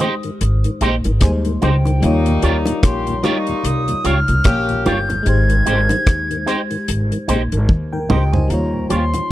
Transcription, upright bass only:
0.41 0.63 G#1 loud
0.81 1.03 A#1 medium
1.05 1.21 G#1 medium
1.22 1.59 D#2 medium
1.62 2.00 C#2 medium
2.02 2.40 D#2 loud
2.43 2.65 D#2 loud
2.83 3.21 A#1 medium
3.64 3.86 C2 medium
4.05 4.27 C#2 medium
4.29 4.44 C2 medium
4.45 4.83 A#1 loud
4.86 5.24 G1 medium
5.26 5.64 G#1 loud
5.67 5.89 G#1 medium
6.07 6.45 D#2 loud
6.88 7.10 G#1 medium
7.28 7.50 A#1 medium
7.52 7.68 G#1 medium
7.69 8.07 D#2 medium
8.10 8.48 C#2 medium
8.50 8.88 D#2 loud
8.90 9.13 D#2 medium

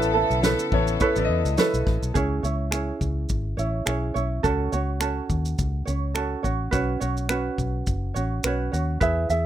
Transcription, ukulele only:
0.00 0.15 E4 loud
0.00 0.12 A4 medium
0.00 0.14 B4 medium
0.00 0.13 C#5 medium
0.14 0.42 E4 soft
0.14 0.42 A4 medium
0.14 0.43 B4 medium
0.42 1.01 E4 medium
0.42 1.01 A4 medium
0.42 1.00 B4 medium
0.42 1.00 C#5 medium
1.00 1.58 E4 medium
1.00 1.58 A4 medium
1.00 1.58 B4 medium
1.00 1.57 C#5 medium
1.57 2.15 E4 medium
1.57 2.15 A4 medium
1.57 2.14 B4 medium
1.57 2.16 C#5 medium
2.14 2.44 C#4 medium
2.14 2.43 E4 medium
2.14 2.43 G#4 medium
2.14 2.42 C#5 medium
2.43 2.71 C#4 soft
2.43 2.72 E4 soft
2.43 2.72 C#5 soft
2.71 3.60 C#4 medium
2.71 3.58 E4 medium
2.71 3.57 G#4 medium
2.71 3.57 C#5 medium
3.57 3.86 C#4 soft
3.57 3.86 E4 soft
3.57 3.85 C#5 medium
3.86 4.15 C#4 medium
3.86 4.14 E4 medium
3.86 4.15 G#4 medium
3.86 4.13 C#5 medium
4.14 4.43 C#4 soft
4.14 4.44 E4 soft
4.14 4.43 C#5 soft
4.43 4.72 C#4 medium
4.43 4.72 F#4 medium
4.43 4.72 A4 medium
4.43 4.71 C#5 medium
4.72 5.00 C#4 soft
4.72 5.01 F#4 soft
4.72 5.01 C#5 medium
5.00 5.87 C#4 medium
5.00 5.87 F#4 medium
5.00 5.85 A4 medium
5.00 5.85 C#5 medium
5.85 6.14 C#4 soft
5.85 6.14 C#5 medium
6.14 6.44 C#4 medium
6.14 6.43 F#4 medium
6.14 6.44 A4 medium
6.14 6.42 C#5 medium
6.43 6.71 C#4 soft
6.43 6.71 F#4 soft
6.43 6.72 C#5 soft
6.71 7.01 C#4 medium
6.71 7.01 F#4 medium
6.71 7.00 B4 medium
6.71 6.99 C#5 medium
7.00 7.29 C#4 soft
7.00 7.30 F#4 soft
7.00 7.29 C#5 soft
7.29 8.16 C#4 medium
7.29 8.15 F#4 medium
7.29 8.17 B4 medium
7.29 8.13 C#5 medium
8.14 8.44 C#4 soft
8.14 8.44 F#4 soft
8.14 8.43 C#5 medium
8.44 8.73 C#4 medium
8.44 8.72 F#4 medium
8.44 8.73 B4 medium
8.44 8.71 C#5 medium
8.72 9.01 C#4 soft
8.72 9.01 F#4 soft
8.72 9.00 C#5 soft
9.00 9.30 E4 medium
9.00 9.30 G#4 medium
9.00 9.29 B4 medium
9.00 9.29 E5 medium
9.30 9.46 E4 soft
9.30 9.46 G#4 soft
9.30 9.46 E5 medium

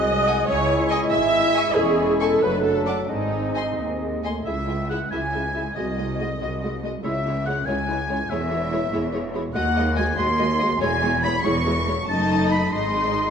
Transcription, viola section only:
0.00 0.49 D#5 loud
0.48 0.90 C#5 loud
0.90 0.98 D#5 loud
1.11 1.75 E5 loud
1.76 2.21 G#4 loud
2.20 2.42 A4 medium
2.42 2.64 B4 medium
2.64 2.86 A4 medium
2.86 2.94 D4 medium
3.09 3.77 D#4 medium
4.46 4.54 E4 medium
4.46 4.54 G#4 medium
4.67 4.76 E4 medium
4.67 4.75 G#4 soft
4.89 4.97 E4 medium
4.89 4.97 G#4 medium
5.11 5.19 E4 medium
5.11 5.19 G#4 medium
5.33 5.41 E4 medium
5.33 5.41 G#4 medium
5.55 5.63 E4 medium
5.55 5.63 G#4 soft
5.77 5.85 G#3 medium
5.77 5.85 F#4 medium
5.98 6.06 G#3 soft
5.98 6.06 F#4 soft
6.19 6.28 G#3 medium
6.19 6.27 F#4 medium
6.41 6.49 G#3 medium
6.41 6.49 F#4 medium
6.62 6.70 G#3 medium
6.62 6.70 F#4 medium
6.83 6.91 G#3 soft
6.83 6.91 F#4 soft
7.04 7.12 G#3 medium
7.04 7.12 E4 medium
7.25 7.33 G#3 medium
7.25 7.33 E4 medium
7.46 7.54 G#3 medium
7.46 7.54 E4 medium
7.68 7.76 G#3 medium
7.68 7.76 E4 medium
7.88 7.96 G#3 medium
7.88 7.96 E4 medium
8.09 8.17 G#3 medium
8.09 8.18 E4 medium
8.31 8.39 G#3 medium
8.31 8.39 E4 medium
8.51 8.59 G#3 medium
8.51 8.59 E4 medium
8.72 8.80 G#3 medium
8.72 8.80 E4 medium
8.92 9.00 G#3 medium
8.92 9.00 E4 medium
9.13 9.22 G#3 medium
9.13 9.21 E4 medium
9.34 9.42 G#3 medium
9.34 9.42 E4 medium
9.55 9.63 G#3 medium
9.55 9.63 F#4 medium
9.76 9.84 G#3 medium
9.76 9.84 F#4 medium
9.97 10.05 G#3 medium
9.97 10.05 F#4 medium
10.17 10.26 G#3 medium
10.17 10.25 F#4 medium
10.39 10.47 G#3 medium
10.39 10.47 F#4 medium
10.60 10.69 G#3 medium
10.60 10.68 F#4 medium
10.81 10.89 G#3 medium
10.81 10.89 E4 medium
11.02 11.10 G#3 medium
11.02 11.11 E4 medium
11.24 11.32 G#3 medium
11.24 11.32 E4 medium
11.45 11.53 G#3 medium
11.45 11.53 E4 medium
11.66 11.74 G#3 medium
11.66 11.74 E4 medium
11.87 11.95 G#3 medium
11.87 11.95 E4 medium
12.09 12.69 A3 medium
12.09 12.69 D#4 medium
12.73 13.30 G#3 medium
12.73 13.30 D#4 medium

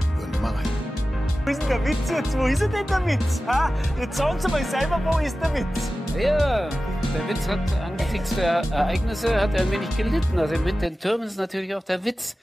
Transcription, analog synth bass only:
0.01 0.15 D#2 loud
0.33 0.47 G#1 medium
0.49 0.63 G#1 medium
0.65 0.79 G#1 loud
0.97 1.11 G#1 medium
1.13 1.27 G#1 medium
1.28 1.42 G#1 loud
1.61 1.75 G#1 medium
1.77 1.90 G#1 medium
1.93 2.06 G#1 loud
2.25 2.38 G#1 medium
2.41 2.54 G#1 medium
2.57 2.70 G#2 loud
2.89 3.02 G#1 medium
3.05 3.18 G#2 medium
3.20 3.34 D#2 loud
3.53 3.66 G#1 medium
3.68 3.82 G#1 medium
3.85 3.98 D#1 loud
4.16 4.30 D#1 medium
4.32 4.46 D#1 medium
4.48 4.62 D#1 loud
4.80 4.94 D#1 medium
4.96 5.10 D#1 medium
5.12 5.26 A#1 loud
5.43 5.57 D#1 medium
5.60 5.74 D#1 medium
5.76 5.89 D#1 loud
6.08 6.21 D#1 loud
6.24 6.37 D#1 medium
6.40 6.53 D#1 loud
6.72 6.85 D#1 medium
6.88 7.01 D#1 medium
7.04 7.17 D#1 loud
7.36 7.49 D#1 medium
7.51 7.65 D#1 medium
7.67 7.81 A#1 loud
7.99 8.13 D#1 medium
8.15 8.29 D#1 medium
8.31 8.45 D#1 loud
8.63 8.77 D#1 medium
8.79 8.93 D#1 medium
8.95 9.09 G#1 loud
9.27 9.40 G#1 loud
9.43 9.56 G#1 medium
9.59 9.72 G#1 loud
9.91 10.04 G#1 medium
10.07 10.20 G#1 medium
10.22 10.36 D#2 loud
10.55 10.68 G#1 loud
10.70 10.84 G#1 medium

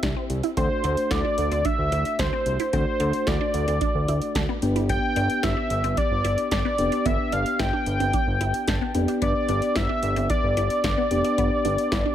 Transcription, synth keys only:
0.00 0.53 C4 medium
0.00 0.53 E4 medium
0.00 0.53 G4 medium
0.57 2.69 A3 medium
0.57 2.69 D4 medium
0.57 2.69 F#4 medium
2.73 4.59 A3 medium
2.73 4.59 D4 medium
2.73 4.59 F#4 medium
4.62 6.75 B3 medium
4.62 6.75 D4 medium
4.62 6.75 G4 medium
6.79 8.91 B3 medium
6.79 8.91 D4 medium
6.79 8.91 G4 medium
8.68 8.93 A5 medium
8.95 11.07 B3 medium
8.95 11.07 D4 medium
8.95 11.07 G4 medium
8.95 9.20 G5 medium
11.11 12.14 B3 medium
11.11 12.14 D4 medium
11.11 12.14 G4 medium

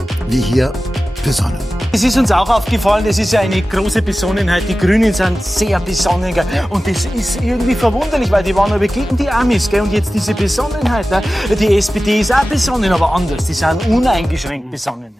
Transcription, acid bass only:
0.21 0.28 F3 loud
0.42 0.52 F3 medium
0.53 0.60 D#3 medium
0.74 0.81 F3 medium
0.85 0.95 F3 medium
0.96 1.06 F4 medium
1.28 1.32 F#4 medium
1.49 1.56 F3 loud
1.71 1.81 F3 medium
1.81 1.88 D#3 medium
2.03 2.10 F3 medium
2.14 2.24 F3 medium
2.24 2.34 G#3 medium
2.56 2.61 A#3 medium
2.78 2.85 G#3 loud
2.99 3.09 G#3 medium
3.10 3.17 G3 medium
3.31 3.38 G#3 medium
3.42 3.52 G#3 medium
3.53 3.63 G#3 medium
3.85 3.89 A#3 medium
4.06 4.13 G#3 loud
4.28 4.38 G#3 medium
4.39 4.46 G3 medium
4.60 4.67 G#3 medium
4.71 4.81 G#3 medium
5.14 5.18 G#3 medium
5.35 5.42 C4 loud
5.56 5.63 D#4 medium
5.67 5.77 F4 medium
5.78 5.85 F3 loud
5.99 6.09 F3 medium
6.10 6.17 D#3 medium
6.31 6.38 F3 medium
6.42 6.52 F3 medium
6.85 6.89 F#4 medium
6.96 7.06 F4 medium
7.06 7.13 F3 loud
7.28 7.38 F3 medium
7.39 7.46 D#3 medium
7.60 7.67 F3 medium
7.71 7.81 F3 medium
8.14 8.18 F#4 medium
8.24 8.34 F4 medium
8.35 8.42 F3 loud
8.56 8.67 F3 medium
8.67 8.74 D#3 medium
8.89 8.96 F3 medium
8.99 9.09 F3 medium
9.42 9.46 A#3 medium
9.53 9.63 G#3 medium
9.64 9.71 G#3 loud
9.85 9.95 G#3 medium
9.96 10.03 G3 medium
10.17 10.24 G#3 medium
10.28 10.38 G#3 medium
10.71 10.75 A#3 medium
10.81 10.92 G#3 medium
10.92 10.99 G#3 loud
11.14 11.24 G#3 medium
11.24 11.31 G3 medium
11.46 11.53 G#3 medium
11.56 11.67 G#3 medium
11.99 12.06 G#3 medium
12.21 12.25 G3 medium
12.42 12.49 G#3 medium
12.53 12.63 F4 medium
12.64 12.71 F3 loud
12.85 12.95 F3 medium
12.96 13.03 D#3 medium
13.17 13.24 F3 medium
13.28 13.38 F3 medium
13.71 13.75 F#4 medium
13.81 13.92 F4 medium
13.92 13.99 F3 loud
14.14 14.24 F3 medium
14.24 14.31 D#3 medium
14.46 14.52 F3 medium

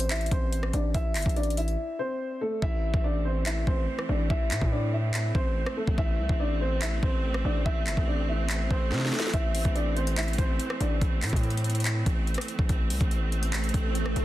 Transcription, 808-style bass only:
0.00 0.29 A1 loud
0.31 0.72 A1 loud
0.73 0.94 A1 loud
0.94 1.17 A1 loud
1.15 1.25 G1 loud
1.26 1.76 A1 loud
2.62 2.92 A1 loud
2.94 3.64 A1 loud
3.67 3.87 A1 loud
4.09 4.29 A1 loud
4.30 4.53 A1 loud
4.51 4.61 A2 loud
4.61 5.32 A2 loud
5.35 5.65 A1 loud
5.87 5.97 A1 loud
5.98 6.20 A1 loud
6.19 6.29 C2 loud
6.29 7.00 A1 loud
7.03 7.43 A1 loud
7.45 7.65 A1 loud
7.66 7.88 A1 loud
7.87 7.97 G1 loud
7.97 8.68 A1 loud
8.71 8.93 A1 loud
8.92 9.12 C3 loud
9.34 9.64 A1 loud
9.65 10.36 A1 loud
10.38 10.59 A1 loud
10.80 11.01 A1 loud
11.01 11.24 A1 loud
11.22 11.32 A2 loud
11.33 12.03 A2 loud
12.06 12.37 A1 loud
12.59 12.69 A1 loud
12.69 12.92 A1 loud
12.90 13.00 C2 loud
13.01 13.71 A1 loud
13.74 14.14 A1 loud
14.16 14.25 A1 loud

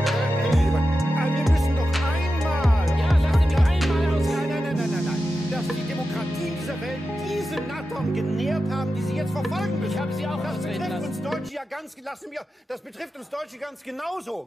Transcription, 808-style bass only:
0.00 0.49 G#2 loud
0.53 1.02 D#2 loud
1.00 1.45 G3 medium
1.47 2.60 D#2 loud
2.64 3.09 D#2 loud
3.11 3.33 D#2 loud
3.34 3.57 D#2 loud
3.58 4.25 D#2 loud

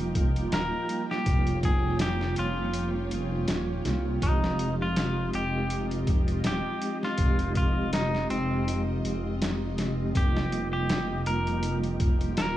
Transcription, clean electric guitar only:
0.54 1.04 A#4 medium
1.11 1.59 G4 medium
1.65 1.98 G#4 medium
2.01 2.34 G4 medium
2.39 2.90 F4 medium
4.23 4.74 D#4 medium
4.82 5.29 F4 medium
5.35 5.86 G4 medium
6.47 6.97 G4 medium
7.04 7.52 F4 medium
7.57 7.90 F4 medium
7.94 8.27 D#4 medium
8.30 8.82 C4 medium
10.17 10.67 G4 loud
10.73 11.21 G4 loud
11.27 11.78 A#4 medium
12.38 12.56 A#4 loud

